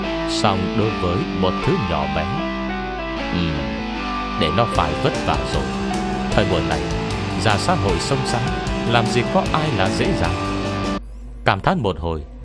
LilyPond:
<<
  \new Staff \with { instrumentName = "Lead electric guitar" } { \time 4/4 \key c \lydian \tempo 4 = 153 <e' e''>4 <a a'>4. r4. | <a' a''>4 <g' g''>4 <e' e''>8. <fis' fis''>8. <e' e''>8 | <cis' cis''>4 <cis' cis''>8 <b b'>2 r8 | <c' c''>4 <d' d''>8 <e' e''>8 <g' g''>4 <fis' fis''>4 |
<e' e''>4 <a a'>4. r4. | <a' a''>4 <g' g''>8 <fis' fis''>8 <e' e''>8. <fis' fis''>8. <e' e''>8 | <cis' cis''>4 <cis' cis''>8 <d' d''>4. <d' d''>8 <d' d''>8 | }
  \new Staff \with { instrumentName = "Distorted electric guitar" } { \clef bass \time 4/4 \key c \lydian <a, e a>2 <g, d g>2 | <c g c'>1 | <a, e a>2 <g, d g>2 | <c g c'>1 |
<a, e a>2 <g, d g>2 | <c g c'>1 | <a, e a>2 <g, d g>2 | }
  \new Staff \with { instrumentName = "Picked electric bass" } { \clef bass \time 4/4 \key c \lydian r1 | r1 | r1 | c,8 c,8 c,8 c,8 c,8 c,8 c,8 c,8 |
a,,8 a,,8 a,,8 a,,8 g,,8 g,,8 g,,8 g,,8 | c,8 c,8 c,8 c,8 c,8 c,8 c,8 c,8 | a,,8 a,,8 a,,8 fis,,8 g,,8 g,,8 g,,8 c,8 | }
  \new DrumStaff \with { instrumentName = "Drums" } \drummode { \time 4/4 r4 r4 r4 r4 | r4 r4 r4 r4 | r4 r4 r4 r4 | <cymc bd>8 cymc8 <cymc sn>8 <cymc bd>8 <cymc bd>8 cymc8 <cymc sn>8 cymc8 |
<cymc bd>8 cymc8 <cymc sn>8 <cymc bd>8 <cymc bd>8 cymc8 <cymc sn>8 cymc8 | <cymc bd>8 cymc8 <cymc sn>8 <cymc bd>8 <cymc bd>8 cymc8 <cymc sn>8 cymc8 | <cymc bd>8 cymc8 <cymc sn>8 <cymc bd>8 <cymc bd>8 cymc8 sn8 sn8 | }
>>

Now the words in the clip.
Xong đối với một thứ nhỏ bé, Ừm, Để nó phải vất vả rồi. Thời buổi này Ra xã hội sông sáo Làm gì có ai là dễ dàng. Cảm thán một hồi,